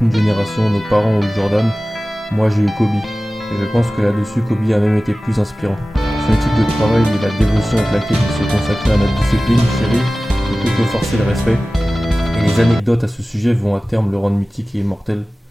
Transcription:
0.00 2.67 E3 soft
0.00 0.84 G3 soft
0.00 0.11 C4 soft
0.00 0.48 E4 soft
0.11 1.94 E2 soft
0.11 1.22 B4 soft
0.48 1.94 E4 soft
0.85 1.57 G3 soft
1.22 3.04 B3 soft
1.22 1.59 D5 medium
1.58 2.30 G3 soft
1.58 2.27 E5 medium
1.95 3.04 E4 soft
2.31 3.04 G3 soft
2.67 3.04 E3 soft
2.67 3.02 G5 medium
3.03 4.86 A2 soft
3.03 5.19 C5 medium
3.40 4.85 E4 soft
3.77 4.48 G3 soft
4.13 5.95 C4 soft
4.49 5.21 G3 soft
4.86 5.96 E4 soft
5.23 5.96 G3 soft
5.59 5.95 E3 soft
5.95 7.06 D2 medium
5.95 7.77 D3 medium
5.95 6.04 A4 medium
5.95 6.68 B4 medium
5.95 kick medium
5.95 crash medium
6.04 6.11 A4 soft
6.12 6.19 A4 medium
6.19 6.27 A4 medium
6.27 6.33 A4 medium
6.32 7.76 F4 medium
6.32 6.41 A4 soft
6.32 kick medium
6.32 closed hi-hat medium
6.42 6.49 A4 medium
6.49 6.56 A4 medium
6.56 6.64 A4 medium
6.64 7.39 A3 medium
6.64 6.71 A4 medium
6.68 6.79 A4 medium
6.68 snare medium
6.68 closed hi-hat medium
6.79 6.87 A4 soft
6.88 6.94 A4 medium
6.94 7.02 A4 soft
7.04 8.86 D4 medium
7.04 7.76 D5 medium
7.04 7.14 D5 medium
7.04 closed hi-hat soft
7.14 7.22 D5 medium
7.23 7.31 D5 medium
7.31 7.39 D5 medium
7.41 7.96 A1 medium
7.41 8.12 A3 medium
7.41 7.48 E5 medium
7.41 kick medium
7.41 closed hi-hat medium
7.49 7.56 E5 medium
7.57 7.64 E5 medium
7.64 7.72 E5 medium
7.72 7.78 E5 medium
7.77 8.86 F4 medium
7.77 8.50 D5 medium
7.77 7.86 E5 medium
7.77 closed hi-hat medium
7.86 7.93 E5 medium
7.94 8.01 E5 medium
8.02 8.09 E5 medium
8.09 8.68 D2 medium
8.09 8.17 E5 medium
8.09 snare medium
8.09 closed hi-hat medium
8.13 8.86 A3 medium
8.13 8.20 D5 medium
8.21 8.28 D5 medium
8.30 8.37 D5 medium
8.37 8.43 D5 medium
8.44 8.51 D5 medium
8.49 8.86 D3 medium
8.49 8.58 D5 medium
8.49 9.22 F5 medium
8.49 closed hi-hat medium
8.59 8.66 D5 medium
8.66 8.73 D5 medium
8.73 8.81 D5 medium
8.82 9.96 C2 medium
8.82 10.67 C3 medium
8.82 8.86 D5 medium
8.82 kick medium
8.82 closed hi-hat medium
8.87 8.94 C5 medium
8.95 9.02 C5 medium
9.02 9.08 C5 medium
9.09 9.16 C5 medium
9.18 9.24 C5 medium
9.18 kick medium
9.18 closed hi-hat medium
9.22 10.66 E4 medium
9.22 9.32 C5 medium
9.32 9.39 C5 medium
9.39 9.47 C5 medium
9.48 9.55 C5 medium
9.55 10.30 G3 medium
9.55 9.62 C5 medium
9.55 10.31 E5 medium
9.55 snare medium
9.55 closed hi-hat medium
9.62 9.70 C5 medium
9.70 9.78 C5 medium
9.78 9.85 C5 medium
9.86 9.92 C5 medium
9.92 11.75 C4 medium
9.92 10.00 C5 medium
9.92 closed hi-hat medium
10.01 10.07 C5 medium
10.08 10.15 C5 medium
10.15 10.23 C5 medium
10.24 10.31 C5 medium
10.30 10.85 G2 medium
10.30 11.02 G3 medium
10.30 10.38 C5 medium
10.30 11.03 G5 medium
10.30 kick medium
10.30 closed hi-hat medium
10.39 10.46 C5 medium
10.46 10.54 C5 medium
10.54 10.61 C5 medium
10.62 10.69 C5 medium
10.66 12.10 E4 medium
10.66 10.77 C5 medium
10.66 closed hi-hat medium
10.77 10.83 C5 medium
10.83 10.91 C5 medium
10.92 11.00 C5 soft
11.02 11.58 C2 medium
11.02 12.47 G3 medium
11.02 11.75 C5 medium
11.02 snare loud
11.02 closed hi-hat medium
11.38 12.80 E3 medium
11.38 closed hi-hat medium
11.75 12.80 E2 medium
11.75 12.47 B4 medium
11.75 11.81 E5 medium
11.75 kick medium
11.75 closed hi-hat medium
11.81 11.88 E5 medium
11.89 11.96 E5 medium
11.96 12.04 E5 medium
12.04 12.11 E5 medium
12.11 12.80 E4 medium
12.11 12.18 E5 medium
12.11 kick medium
12.11 closed hi-hat medium
12.20 12.26 E5 medium
12.27 12.34 E5 medium
12.34 12.40 E5 medium
12.41 12.48 E5 medium
12.47 12.80 G3 medium
12.47 12.56 E5 medium
12.47 snare medium
12.47 closed hi-hat medium
12.57 12.64 E5 medium
12.65 12.71 E5 medium
12.71 12.79 E5 medium

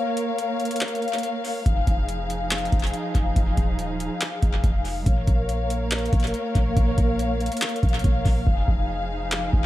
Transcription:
0.00 1.63 A#3 medium
0.00 1.63 A#4 medium
0.00 1.63 C#5 medium
0.00 5.02 F5 medium
0.17 closed hi-hat medium
0.38 closed hi-hat medium
0.60 closed hi-hat soft
0.65 closed hi-hat medium
0.71 closed hi-hat medium
0.76 closed hi-hat medium
0.81 clap loud
0.81 closed hi-hat medium
0.88 closed hi-hat medium
0.95 closed hi-hat medium
1.02 closed hi-hat soft
1.08 closed hi-hat soft
1.13 closed hi-hat medium
1.18 closed hi-hat medium
1.23 closed hi-hat medium
1.45 open hi-hat medium
1.66 1.86 F1 loud
1.66 5.03 F3 medium
1.66 5.03 D#4 medium
1.66 5.03 G#4 medium
1.66 kick loud
1.66 closed hi-hat medium
1.87 2.69 F1 loud
1.87 kick medium
1.87 closed hi-hat medium
2.09 closed hi-hat medium
2.30 closed hi-hat medium
2.51 clap loud
2.51 closed hi-hat soft
2.58 closed hi-hat medium
2.65 closed hi-hat medium
2.72 2.93 F1 loud
2.72 kick loud
2.72 closed hi-hat medium
2.79 closed hi-hat medium
2.84 closed hi-hat medium
2.87 closed hi-hat medium
2.94 closed hi-hat medium
3.15 3.35 F1 loud
3.15 kick medium
3.15 closed hi-hat medium
3.36 3.57 F1 loud
3.36 kick loud
3.36 closed hi-hat medium
3.57 4.09 D#1 loud
3.57 kick medium
3.57 closed hi-hat medium
3.79 closed hi-hat medium
4.00 closed hi-hat medium
4.21 clap loud
4.21 closed hi-hat medium
4.42 4.63 F1 loud
4.42 kick loud
4.42 closed hi-hat medium
4.64 5.05 F1 loud
4.64 kick loud
4.64 closed hi-hat medium
4.85 open hi-hat medium
5.06 5.27 A#1 loud
5.06 8.43 A#3 medium
5.06 8.43 A#4 medium
5.06 8.43 C#5 medium
5.06 9.65 F5 medium
5.06 kick loud
5.06 closed hi-hat medium
5.27 6.09 A#1 loud
5.27 kick medium
5.27 closed hi-hat medium
5.49 closed hi-hat medium
5.70 closed hi-hat medium
5.91 clap loud
5.91 closed hi-hat soft
5.99 closed hi-hat medium
6.06 closed hi-hat medium
6.13 6.33 A#1 loud
6.13 kick loud
6.13 closed hi-hat medium
6.20 closed hi-hat medium
6.24 closed hi-hat medium
6.27 closed hi-hat medium
6.34 closed hi-hat medium
6.55 6.76 A#1 loud
6.55 kick medium
6.55 closed hi-hat medium
6.77 6.97 A#1 loud
6.77 kick loud
6.77 closed hi-hat medium
6.98 7.50 A#1 loud
6.98 kick medium
6.98 closed hi-hat medium
7.19 closed hi-hat medium
7.41 closed hi-hat soft
7.46 closed hi-hat medium
7.52 closed hi-hat medium
7.57 closed hi-hat medium
7.62 clap loud
7.62 closed hi-hat medium
7.69 closed hi-hat medium
7.76 closed hi-hat medium
7.83 8.03 A#1 loud
7.83 kick loud
7.83 closed hi-hat soft
7.89 closed hi-hat soft
7.94 closed hi-hat medium
7.99 closed hi-hat medium
8.04 8.25 A#1 loud
8.04 kick loud
8.04 closed hi-hat medium
8.25 8.46 A#1 loud
8.25 kick medium
8.25 open hi-hat medium
8.47 8.67 F1 loud
8.47 9.65 F3 medium
8.47 9.65 D#4 medium
8.47 9.65 G#4 medium
8.47 kick loud
8.68 9.50 F1 loud
8.68 kick medium
9.32 clap loud
9.53 9.65 F1 loud
9.53 kick loud

